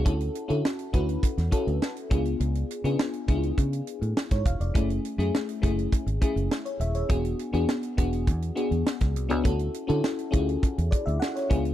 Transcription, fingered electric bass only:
X:1
M:4/4
L:1/16
Q:1/4=102
K:Dlyd
V:1 name="Fingered electric bass" clef=bass
D,,2 z D, z2 D,,2 z E,, z D,, z2 C,,2 | C,,2 z C, z2 C,,2 C,2 z A,, z G,, E,,, ^E,,, | F,,,2 z F,, z2 F,,,2 z G,,, z F,,, z2 ^D,,,2 | E,,,2 z E,, z2 E,,,2 E,,2 z E,, z C,, ^B,,, C,, |
D,,2 z D, z2 D,,2 z E,, z D,, z2 C,,2 |]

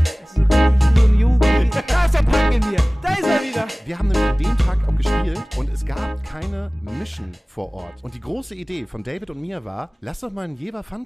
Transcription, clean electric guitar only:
X:1
M:4/4
L:1/16
Q:"Swing 16ths" 1/4=66
K:Ab
V:1 name="Clean electric guitar"
z2 [CEA] [CEA] z2 [CEA] [CEA] z2 [CEA] [CEA] z2 [CEA] [CEA] | z2 [CEA] [CEA] z2 [CEA] [CEA] z2 [CEA] [CEA] z2 [CEA] [CEA] | z2 [CEA] [CEA] z2 [CEA] [CEA] z2 [CEA] [CEA] z2 [CEA] [CEA] |]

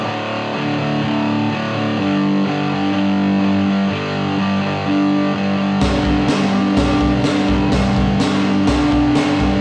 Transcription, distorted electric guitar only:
X:1
M:4/4
L:1/8
Q:1/4=125
K:G
V:1 name="Distorted electric guitar" clef=bass
[D,,A,,D,]2 [D,,A,,D,] [A,,D,] [D,,A,,D,]2 [D,,A,,D,] [A,,D,] | [G,,D,G,]2 [G,,D,G,] [D,G,] [G,,D,G,]2 [G,,D,G,] [D,G,] | [G,,D,G,]2 [G,,D,G,] [D,G,] [G,,D,G,]2 [G,,D,G,] [D,G,] | [G,,D,G,]2 [G,,D,G,] [D,G,] [G,,D,G,]2 [G,,D,G,] [D,G,] |
[G,,D,G,]2 [G,,D,G,] [D,G,] [G,,D,G,]2 [G,,D,G,] [D,G,] |]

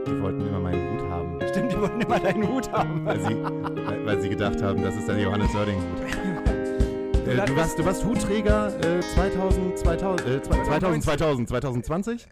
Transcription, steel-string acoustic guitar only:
X:1
M:4/4
L:1/16
Q:"Swing 16ths" 1/4=89
K:Ab
V:1 name="Steel-string acoustic guitar"
D,2 C2 F4 F2 A,2 F2 A,2 | E,2 D4 D2 G2 B,2 G2 B,2 | A,2 C2 E2 C2 E2 C2 E2 C2 | A,2 C2 D E C2 E2 C2 E2 C2 |]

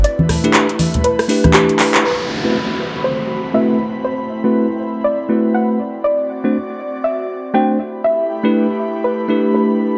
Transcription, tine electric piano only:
X:1
M:4/4
L:1/16
Q:"Swing 16ths" 1/4=120
K:Ador
V:1 name="Tine electric piano"
z3 [A,DEGB]2 z4 z [A,DEGB]6 | z3 [A,CEFB] z8 [A,CEFB]2 z2 | z3 [A,CEFB]2 z4 z [A,CEFB]4 z2 | z3 [A,CDFc] z8 [A,CDFc]2 z2 |
z3 [A,DEGB]2 z4 z [A,DEGB]6 |]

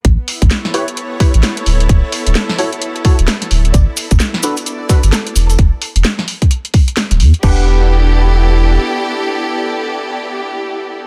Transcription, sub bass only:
X:1
M:4/4
L:1/16
Q:"Swing 16ths" 1/4=130
K:Edor
V:1 name="Sub bass" clef=bass
A,,, z2 A,,, z6 z A,,, z2 D,,,2 | D,,, z2 D,,, z6 z D,,, z2 D,,,2 | G,,, z2 G,,, z6 z G,,, z2 E,,,2 | E,,, z2 E,,, z8 z D,,, E,, z |
E,,,12 z4 | z16 |]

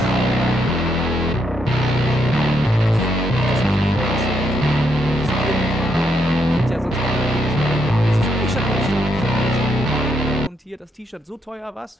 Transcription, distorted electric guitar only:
X:1
M:4/4
L:1/8
Q:1/4=92
K:Bm
V:1 name="Distorted electric guitar" clef=bass
B,,,2 E,,2 B,,, B,,,2 D,, | A,, F,, B,,, G,, B,,,2 D,,2 | B,,,2 E,,2 B,,, B,,,2 D,, | A,, F,, B,,, G,, B,,,2 D,,2 |]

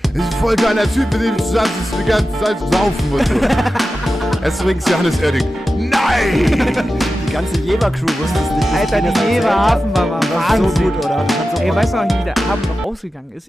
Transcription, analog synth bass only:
X:1
M:4/4
L:1/16
Q:"Swing 16ths" 1/4=112
K:Gm
V:1 name="Analog synth bass" clef=bass
G,,,2 G,,,2 z2 D,,3 z C,,2 z B,,, G,,, F,,, | G,,,2 z G,,, F,,,2 G,,,2 z G,,, G,,2 z G,,, A,,, B,,, | C,,2 C,,2 z2 F,,3 z E,,2 z D,, A,,, B,,, | C,,2 z C,, B,,,2 C,,2 z C,, C,2 z D,, E,, F,,, |
G,,,2 G,,,2 G,, G,, z C,, B,,,2 z4 F,,,2 | G,,,2 z G,, z2 F,,3 z B,,,2 B,,,2 B,,,2 |]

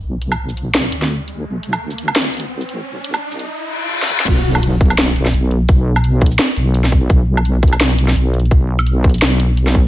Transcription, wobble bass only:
X:1
M:4/4
L:1/8
Q:"Swing 16ths" 1/4=170
K:Bphr
V:1 name="Wobble bass" clef=bass
B,,,2 B,,,3 D,,3 | B,,,2 D,,6 | B,,,2 C,,2 z4 | B,,,6 B,,,2- |
B,,,4 z B,,,3 | B,,,6 B,,,2- | B,,,4 B,,,4 |]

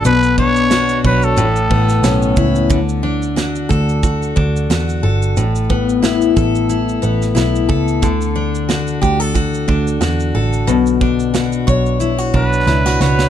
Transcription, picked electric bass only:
X:1
M:4/4
L:1/8
Q:"Swing 16ths" 1/4=90
K:D
V:1 name="Picked electric bass" clef=bass
B,,,3 B,,, A,,, A,,, B,,, C,, | D,,3 D,,2 D,, E,, G,,, | A,,,3 A,,,2 A,,, B,,, C,, | D,,3 D,,2 D,, E,, A,,, |
B,,,3 B,,,2 B,,, C,, C,, |]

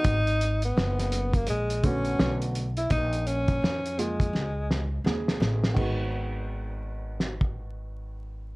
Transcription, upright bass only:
X:1
M:4/4
L:1/8
Q:"Swing 16ths" 1/4=84
K:G#m
V:1 name="Upright bass" clef=bass
G,,,2 F,,,2 A,,,2 B,,,2 | A,,,2 ^E,,2 C,,2 D,, =A,,, | G,,,8 |]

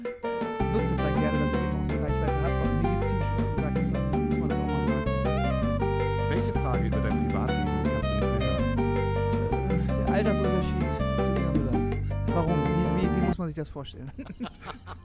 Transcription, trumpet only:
X:1
M:4/4
L:1/8
Q:1/4=162
K:Gm
V:1 name="Trumpet"
z B A3 G c2- | c z2 A G3 F | B3 z4 z | z B c ^c (3e f e d B- |
B4 z4 | ^f A c e d e c B- | B4 z3 e | d ^F A d3 z2 |
z2 B A3 G2 |]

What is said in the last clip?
äh, ich nutze das dann gerne, dass ich eben auch die Reichweite habe, weil mir geht ziemlich viel auf den Sack und dann muss man das auch mal sagen, irgendwo hier und da. Welche Frage über dein Privatleben kannst du nicht mehr hören? Äh, der Altersunterschied zu Ina Müller. Warum? Wie, wie, wie muss man sich das vorstellen?